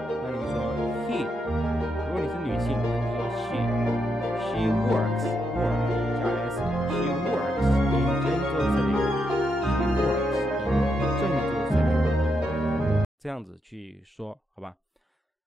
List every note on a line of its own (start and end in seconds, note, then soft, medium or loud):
0.00 0.11 D#4 medium
0.00 0.38 A#4 medium
0.00 0.38 G5 medium
0.07 0.27 A#3 medium
0.07 0.20 G4 soft
0.07 0.17 G4 soft
0.07 0.45 G4 medium
0.07 0.21 A#4 soft
0.07 0.17 A#4 soft
0.07 0.17 A#4 medium
0.07 0.17 D#5 soft
0.07 0.14 A#5 medium
0.25 0.43 C4 medium
0.25 0.42 C6 medium
0.42 0.71 D2 medium
0.42 0.60 D4 medium
0.42 0.78 F4 medium
0.42 2.45 A#4 medium
0.42 1.48 F5 medium
0.42 0.59 D6 medium
0.59 0.78 C4 medium
0.59 0.77 C6 medium
0.76 0.94 G#3 medium
0.76 0.90 F4 soft
0.76 0.85 F4 medium
0.76 1.14 F4 medium
0.76 0.84 A#4 medium
0.76 0.90 A#4 medium
0.76 0.86 A#4 medium
0.76 0.84 F5 soft
0.76 0.95 G#5 medium
0.94 1.14 A#3 medium
0.94 1.12 A#5 medium
1.12 1.31 G3 medium
1.12 1.25 F4 soft
1.12 1.21 F4 medium
1.12 1.20 A#4 soft
1.12 1.25 A#4 soft
1.12 1.48 A#4 medium
1.12 1.21 A#4 soft
1.12 1.20 F5 soft
1.12 1.29 G5 medium
1.29 1.45 G#3 medium
1.29 1.46 G#5 medium
1.46 1.75 D#2 medium
1.46 1.62 A#3 medium
1.46 1.83 G4 medium
1.46 2.47 G5 medium
1.46 1.62 A#5 medium
1.62 1.79 G#3 medium
1.62 1.80 G#5 medium
1.80 1.97 G3 medium
1.80 2.15 D#4 medium
1.80 1.93 G4 medium
1.80 1.89 G4 soft
1.80 1.88 A#4 soft
1.80 1.93 A#4 medium
1.80 1.89 A#4 soft
1.80 1.88 D#5 soft
1.80 1.87 G5 medium
1.98 2.17 G#3 medium
1.98 2.05 G#5 medium
2.15 2.48 G3 medium
2.15 2.50 D#4 medium
2.15 2.28 G4 medium
2.15 2.24 G4 soft
2.15 2.24 A#4 medium
2.15 2.28 A#4 medium
2.15 2.24 A#4 medium
2.15 2.24 D#5 medium
2.15 2.48 G5 medium
2.48 2.76 A#1 medium
2.48 2.77 A#2 medium
2.48 2.67 F3 medium
2.48 3.89 F4 medium
2.48 4.56 D5 medium
2.48 4.50 F5 medium
2.48 2.56 F5 medium
2.65 2.84 G#3 medium
2.65 2.82 G#5 medium
2.83 3.02 A#3 medium
2.83 2.91 F4 medium
2.83 2.96 F4 medium
2.83 2.91 A#4 medium
2.83 2.91 D5 medium
2.83 2.96 D5 medium
2.83 2.91 F5 medium
2.83 3.01 A#5 medium
3.00 3.19 G#3 medium
3.00 3.08 G#5 medium
3.18 3.51 G3 medium
3.18 3.26 F4 medium
3.18 3.31 F4 medium
3.18 3.26 A#4 medium
3.18 3.31 D5 medium
3.18 3.27 D5 medium
3.18 3.26 F5 medium
3.18 3.52 G5 medium
3.52 3.80 A#1 medium
3.52 3.80 A#2 medium
3.52 3.59 F3 medium
3.52 3.69 F5 medium
3.68 3.87 G#3 medium
3.68 3.86 G#5 medium
3.86 4.22 G3 medium
3.86 4.23 D4 medium
3.86 3.99 F4 medium
3.86 3.94 F4 medium
3.86 3.94 A#4 medium
3.86 3.94 D5 medium
3.86 3.99 D5 medium
3.86 3.94 F5 medium
3.86 4.22 G5 medium
4.20 4.37 F3 medium
4.20 4.33 F4 medium
4.20 4.30 F4 medium
4.20 4.57 G4 medium
4.20 4.30 A#4 medium
4.20 4.33 D5 medium
4.20 4.30 D5 medium
4.20 4.30 F5 medium
4.20 4.39 F5 medium
4.38 4.56 G3 medium
4.38 4.55 G5 medium
4.54 4.83 A1 medium
4.54 4.83 A2 medium
4.54 4.72 A3 medium
4.54 4.88 F4 medium
4.54 5.30 C5 medium
4.54 6.30 F5 medium
4.54 4.71 A5 medium
4.70 5.04 G3 medium
4.70 5.06 G5 medium
4.88 5.32 D#4 medium
4.88 4.97 F4 medium
4.88 5.02 F4 medium
4.88 4.96 C5 medium
4.88 5.02 C5 medium
4.88 4.97 F5 medium
5.05 5.13 F3 medium
5.05 5.12 F5 medium
5.22 5.41 D3 loud
5.22 5.31 F4 medium
5.22 5.36 F4 medium
5.22 5.36 C5 medium
5.22 5.33 C5 medium
5.22 5.30 D5 medium
5.22 5.32 F5 medium
5.39 5.55 D#3 medium
5.39 5.56 D#5 medium
5.55 5.83 A#1 medium
5.55 5.83 A#2 medium
5.55 5.73 F3 loud
5.55 6.26 D4 medium
5.55 6.53 A#4 medium
5.55 5.71 F5 medium
5.71 5.90 D#3 medium
5.71 5.89 D#5 medium
5.89 6.25 D3 medium
5.89 5.97 F4 medium
5.89 6.02 F4 medium
5.89 6.02 A#4 medium
5.89 5.98 A#4 medium
5.89 6.24 D5 medium
5.89 5.98 F5 medium
6.24 6.41 F3 medium
6.24 6.36 F4 medium
6.24 6.33 F4 medium
6.24 6.59 G4 medium
6.24 6.32 A#4 medium
6.24 6.36 A#4 medium
6.24 6.41 F5 medium
6.24 6.32 F5 medium
6.56 6.84 F1 medium
6.56 6.85 F2 medium
6.56 6.73 G#3 medium
6.56 7.27 F4 medium
6.56 7.59 G#4 medium
6.56 8.56 F5 medium
6.56 6.72 G#5 medium
6.72 6.91 C4 medium
6.72 6.91 C6 medium
6.90 7.09 D#4 loud
6.90 7.02 F4 medium
6.90 6.99 F4 medium
6.90 7.02 G#4 medium
6.90 6.98 G#4 medium
6.90 6.98 C5 medium
6.90 6.98 F5 medium
6.90 7.08 D#6 loud
7.08 7.26 C#4 medium
7.08 7.25 C#6 medium
7.25 7.58 C4 loud
7.25 7.58 D#4 medium
7.25 7.37 F4 medium
7.25 7.33 F4 medium
7.25 7.37 G#4 medium
7.25 7.33 G#4 medium
7.25 7.33 C5 medium
7.25 7.33 F5 medium
7.25 7.57 C6 medium
7.57 7.86 C#2 medium
7.57 7.74 A#3 loud
7.57 7.92 C#4 medium
7.57 9.62 A#4 medium
7.57 7.74 A#5 medium
7.73 8.09 C#4 loud
7.73 8.09 C#6 medium
7.90 8.03 F4 medium
7.90 8.28 F4 medium
7.90 8.00 F4 medium
7.90 8.03 A#4 medium
7.90 7.99 A#4 medium
7.90 8.00 A#4 medium
7.90 7.98 F5 medium
8.08 8.26 D#4 loud
8.08 8.26 D#6 medium
8.25 8.41 F4 loud
8.25 8.38 F4 medium
8.25 8.34 F4 medium
8.25 8.61 G#4 medium
8.25 8.34 A#4 medium
8.25 8.39 A#4 medium
8.25 8.33 F5 medium
8.25 8.43 F6 loud
8.42 8.60 C#4 loud
8.42 8.49 C#6 medium
8.58 8.88 C#2 medium
8.58 8.75 D#4 loud
8.58 8.95 G4 medium
8.58 9.65 G5 medium
8.58 8.66 D#6 loud
8.75 8.94 G4 loud
8.75 8.83 G6 medium
8.93 9.62 F4 medium
8.93 9.02 G4 medium
8.93 9.07 G4 medium
8.93 9.13 G#4 loud
8.93 9.07 A#4 medium
8.93 9.02 A#4 medium
8.93 9.03 A#4 medium
8.93 9.03 D#5 medium
8.93 9.12 G#6 medium
9.12 9.31 G4 loud
9.12 9.30 G6 medium
9.29 9.64 F4 loud
9.29 9.38 G4 medium
9.29 9.42 G4 medium
9.29 9.42 A#4 medium
9.29 9.38 A#4 medium
9.29 9.37 D#5 medium
9.29 9.62 F6 medium
9.63 9.91 C2 medium
9.63 9.92 C2 medium
9.63 9.82 D#4 loud
9.63 9.96 D#4 medium
9.63 10.70 C5 medium
9.63 10.65 G#5 medium
9.63 9.79 D#6 medium
9.80 10.16 F4 loud
9.80 10.15 F6 medium
9.97 10.34 G#4 medium
9.97 10.05 G#4 medium
9.97 10.11 G#4 medium
9.97 10.05 C5 medium
9.97 10.11 C5 medium
9.97 10.05 D#5 medium
10.15 10.34 C#4 medium
10.15 10.33 C#6 medium
10.33 10.50 C4 medium
10.33 10.69 D#4 medium
10.33 10.41 G#4 medium
10.33 10.46 G#4 medium
10.33 10.41 C5 medium
10.33 10.46 C5 medium
10.33 10.41 D#5 medium
10.33 10.40 C6 medium
10.50 10.58 G#3 loud
10.50 10.67 G#5 medium
10.66 10.95 C#2 medium
10.66 10.85 A#3 loud
10.66 11.39 F4 medium
10.66 11.70 C#5 medium
10.66 11.71 F5 medium
10.66 10.84 A#5 medium
10.83 11.03 C#4 medium
10.83 11.01 C#6 medium
11.00 11.21 D#4 loud
11.00 11.09 F4 medium
11.00 11.09 A#4 medium
11.00 11.14 A#4 medium
11.00 11.14 C#5 medium
11.00 11.09 C#5 medium
11.00 11.09 F5 medium
11.00 11.19 D#6 medium
11.18 11.38 C#4 medium
11.18 11.37 C#6 medium
11.36 11.71 A#3 medium
11.36 11.70 C#4 medium
11.36 11.44 F4 medium
11.36 11.48 A#4 medium
11.36 11.44 A#4 medium
11.36 11.48 C#5 medium
11.36 11.46 C#5 medium
11.36 11.46 F5 medium
11.36 11.70 A#5 medium
11.70 11.99 D#2 medium
11.70 12.20 D#3 medium
11.70 11.88 G#3 loud
11.70 12.05 C4 medium
11.70 12.45 C5 medium
11.70 12.78 D#5 medium
11.70 11.77 G#5 medium
11.87 12.04 C4 medium
11.87 12.04 C6 medium
12.04 12.13 A#3 medium
12.04 12.44 D#4 medium
12.04 12.14 G#4 medium
12.04 12.13 C5 medium
12.04 12.18 C5 medium
12.04 12.14 C5 medium
12.04 12.18 D#5 medium
12.04 12.13 D#5 medium
12.04 12.24 A#5 medium
12.24 12.43 G#3 medium
12.24 12.43 G#5 medium
12.42 12.73 D#2 medium
12.42 12.78 G3 medium
12.42 12.50 A#4 medium
12.42 12.82 A#4 medium
12.42 12.55 C#5 medium
12.42 12.51 C#5 medium
12.42 12.79 C#5 medium
12.42 12.50 D#5 medium
12.42 12.56 D#5 medium
12.42 12.79 G5 medium
12.78 13.05 G#1 medium
12.78 13.05 G#2 medium
12.78 13.05 G#3 loud
12.78 13.05 G#4 medium
12.78 13.05 C5 medium
12.78 13.05 D#5 medium
12.78 13.05 G#5 medium